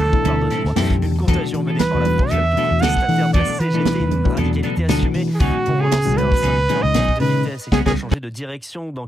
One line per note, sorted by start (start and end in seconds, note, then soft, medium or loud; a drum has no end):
0.00 1.03 A4 medium
0.13 0.60 B2 medium
0.13 0.60 E3 medium
0.13 0.60 A3 medium
0.13 0.60 D4 medium
0.13 0.60 E4 medium
0.13 muted clean electric guitar stroke soft
0.13 kick medium
0.25 0.47 D2 medium
0.25 0.39 G3 medium
0.25 0.38 C4 medium
0.25 0.38 E4 medium
0.25 0.38 A4 medium
0.25 closed hi-hat medium
0.25 muted conga soft
0.25 high conga medium
0.39 muted clean electric guitar stroke soft
0.50 0.64 G3 medium
0.50 0.64 C4 medium
0.50 0.63 E4 medium
0.50 0.63 A4 medium
0.50 snare soft
0.50 closed hi-hat medium
0.50 muted conga soft
0.64 0.75 D2 medium
0.64 muted clean electric guitar stroke soft
0.64 snare soft
0.76 1.00 F#2 medium
0.76 1.15 B2 medium
0.76 1.15 E3 medium
0.76 0.93 G3 medium
0.76 1.15 A3 medium
0.76 0.93 C4 medium
0.76 1.15 D4 medium
0.76 0.93 E4 medium
0.76 1.15 G4 medium
0.76 0.93 A4 medium
0.76 snare loud
0.76 closed hi-hat medium
0.76 high conga medium
0.90 kick medium
1.02 1.26 E2 medium
1.02 muted clean electric guitar stroke soft
1.02 open hi-hat medium
1.16 muted clean electric guitar stroke soft
1.27 1.40 E2 medium
1.27 1.75 B2 medium
1.27 1.75 E3 medium
1.27 1.44 F#3 medium
1.27 1.75 A3 medium
1.27 1.44 B3 medium
1.27 1.76 D4 medium
1.27 1.44 D4 medium
1.27 1.76 F#4 medium
1.27 1.45 A4 medium
1.27 kick loud
1.27 closed hi-hat medium
1.27 muted conga soft
1.42 muted fingered electric bass stroke soft
1.53 1.95 E3 medium
1.53 muted clean electric guitar stroke soft
1.53 closed hi-hat medium
1.67 1.79 B3 soft
1.67 1.79 D4 soft
1.67 1.79 A4 soft
1.79 2.31 B4 medium
1.79 muted clean electric guitar stroke soft
1.79 snare loud
1.79 closed hi-hat medium
1.79 high conga medium
1.93 2.16 E2 medium
1.93 2.40 B2 medium
1.93 2.41 E3 medium
1.93 2.40 A3 medium
1.93 2.41 D4 medium
1.93 2.41 F#4 medium
1.93 muted clean electric guitar stroke soft
2.05 closed hi-hat medium
2.05 muted conga soft
2.05 high conga medium
2.19 muted clean electric guitar stroke soft
2.19 kick medium
2.30 2.54 E2 medium
2.30 2.45 F#3 medium
2.30 2.44 B3 medium
2.30 2.44 D4 medium
2.30 2.43 A4 medium
2.30 2.82 E5 medium
2.30 closed hi-hat medium
2.30 muted conga soft
2.45 muted clean electric guitar stroke soft
2.57 2.96 B2 medium
2.57 2.96 E3 medium
2.57 2.71 F#3 medium
2.57 2.96 A3 medium
2.57 2.70 B3 medium
2.57 2.96 D4 medium
2.57 2.70 D4 medium
2.57 2.96 F#4 medium
2.57 2.69 A4 medium
2.57 closed hi-hat medium
2.57 muted conga soft
2.71 2.81 E2 medium
2.71 muted clean electric guitar stroke soft
2.81 2.95 D2 medium
2.81 2.99 F#3 medium
2.81 2.99 B3 medium
2.81 2.99 D4 medium
2.81 2.99 A4 medium
2.81 3.33 F#5 medium
2.81 snare loud
2.81 closed hi-hat medium
2.81 high conga medium
2.96 muted fingered electric bass stroke soft
2.96 kick medium
2.96 snare soft
3.08 3.56 B2 medium
3.08 3.56 E3 medium
3.08 3.31 E3 medium
3.08 3.56 A3 medium
3.08 3.56 D4 medium
3.08 3.57 A4 medium
3.08 muted clean electric guitar stroke soft
3.08 open hi-hat medium
3.23 muted clean electric guitar stroke soft
3.33 3.46 E2 medium
3.33 3.51 F#3 medium
3.33 3.51 B3 medium
3.33 3.51 D4 medium
3.33 3.51 A4 medium
3.33 3.61 D5 medium
3.33 kick loud
3.33 closed hi-hat medium
3.33 muted conga soft
3.48 muted fingered electric bass stroke soft
3.60 4.01 E3 medium
3.60 4.37 B4 medium
3.60 muted clean electric guitar stroke soft
3.60 closed hi-hat medium
3.74 4.11 B2 medium
3.74 4.11 E3 medium
3.74 4.11 A3 medium
3.74 3.86 B3 soft
3.74 4.11 D4 medium
3.74 3.86 D4 soft
3.74 4.11 E4 medium
3.74 3.86 A4 soft
3.85 muted clean electric guitar stroke soft
3.85 snare loud
3.85 closed hi-hat medium
3.85 high conga medium
4.00 4.22 E2 medium
4.00 muted clean electric guitar stroke soft
4.11 closed hi-hat medium
4.11 muted conga soft
4.11 high conga medium
4.25 4.72 B2 medium
4.25 4.72 E3 medium
4.25 4.72 A3 medium
4.25 4.73 D4 medium
4.25 4.73 F#4 medium
4.25 muted clean electric guitar stroke soft
4.25 kick medium
4.37 4.60 E2 medium
4.37 4.51 F#3 medium
4.37 4.51 B3 medium
4.37 4.51 D4 medium
4.37 4.50 A4 medium
4.37 closed hi-hat medium
4.37 muted conga soft
4.37 high conga medium
4.51 muted clean electric guitar stroke soft
4.63 4.77 F#3 medium
4.63 4.76 B3 medium
4.63 4.76 D4 medium
4.63 4.75 A4 medium
4.63 closed hi-hat medium
4.63 muted conga soft
4.77 4.88 E2 medium
4.77 muted clean electric guitar stroke soft
4.88 5.01 D2 loud
4.88 5.28 B2 medium
4.88 5.28 E3 medium
4.88 5.05 F#3 medium
4.88 5.28 A3 medium
4.88 5.05 B3 medium
4.88 5.05 D4 medium
4.88 5.28 D4 medium
4.88 5.28 F#4 medium
4.88 5.05 A4 medium
4.88 snare loud
4.88 closed hi-hat medium
4.88 high conga medium
5.03 muted fingered electric bass stroke soft
5.03 kick medium
5.14 5.38 E3 medium
5.14 muted clean electric guitar stroke soft
5.14 open hi-hat medium
5.28 muted clean electric guitar stroke soft
5.34 5.42 G#4 medium
5.39 5.53 C#2 medium
5.39 5.88 A#2 medium
5.39 5.88 D#3 medium
5.39 5.56 F#3 medium
5.39 5.88 G#3 medium
5.39 5.56 B3 medium
5.39 5.88 C#4 medium
5.39 5.57 D#4 medium
5.39 5.82 F#4 medium
5.39 5.89 F#4 medium
5.39 5.57 G#4 medium
5.39 kick loud
5.39 closed hi-hat medium
5.39 muted conga soft
5.55 muted fingered electric bass stroke soft
5.66 6.09 C#3 medium
5.66 muted clean electric guitar stroke soft
5.66 closed hi-hat medium
5.79 5.90 B3 soft
5.79 5.90 D#4 soft
5.79 5.90 G#4 medium
5.79 6.19 G#4 medium
5.91 muted clean electric guitar stroke soft
5.91 snare loud
5.91 closed hi-hat medium
5.91 high conga medium
6.05 6.29 C#2 medium
6.05 6.53 A#2 medium
6.05 6.53 D#3 medium
6.05 6.53 G#3 medium
6.05 6.53 C#4 medium
6.05 6.53 F#4 medium
6.05 muted clean electric guitar stroke soft
6.17 6.84 B4 loud
6.17 closed hi-hat medium
6.17 muted conga soft
6.17 high conga medium
6.30 muted clean electric guitar stroke soft
6.30 kick medium
6.30 snare soft
6.42 6.66 C#2 medium
6.42 6.56 F#3 medium
6.42 6.56 B3 medium
6.42 6.55 D#4 medium
6.42 6.55 G#4 medium
6.42 closed hi-hat medium
6.56 muted clean electric guitar stroke soft
6.68 7.08 A#2 medium
6.68 7.08 D#3 medium
6.68 6.83 F#3 medium
6.68 7.08 G#3 medium
6.68 6.82 B3 medium
6.68 7.08 C#4 medium
6.68 6.82 D#4 medium
6.68 7.08 D#4 medium
6.68 6.81 G#4 medium
6.68 closed hi-hat medium
6.68 muted conga soft
6.82 6.94 C#2 medium
6.82 7.20 D#5 loud
6.82 muted clean electric guitar stroke soft
6.94 7.07 B1 medium
6.94 7.11 F#3 medium
6.94 7.11 B3 medium
6.94 7.11 D#4 medium
6.94 7.11 G#4 medium
6.94 snare loud
6.94 closed hi-hat medium
6.94 high conga medium
7.08 muted fingered electric bass stroke soft
7.08 kick medium
7.20 7.47 A#2 medium
7.20 7.43 C#3 medium
7.20 7.47 D#3 medium
7.20 7.47 G#3 medium
7.20 7.47 C#4 medium
7.20 7.47 D#4 medium
7.20 7.45 B4 medium
7.20 muted clean electric guitar stroke soft
7.20 open hi-hat medium
7.34 muted clean electric guitar stroke soft
7.72 7.82 C#2 medium
7.72 7.81 G#3 medium
7.72 7.81 B3 medium
7.72 7.81 C#4 loud
7.72 7.81 C#4 medium
7.72 7.81 F#4 medium
7.72 7.79 G#4 medium
7.72 kick medium
7.72 snare medium
7.72 high conga medium
7.86 7.95 C#2 medium
7.86 7.94 G#3 medium
7.86 7.94 B3 medium
7.86 7.94 C#4 medium
7.86 7.94 F#4 medium
7.86 7.92 G#4 medium
7.86 kick medium
7.86 snare medium
7.86 high conga medium